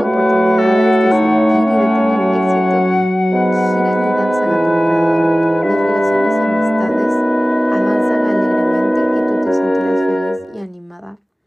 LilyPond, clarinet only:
\new Staff \with { instrumentName = "Clarinet" } { \time 3/4 \key b \major \tempo 4 = 52 fis'4 dis'8 cis'4~ cis'16 r16 | b4 e'4 d'4 | dis'2 fis'8 r8 | }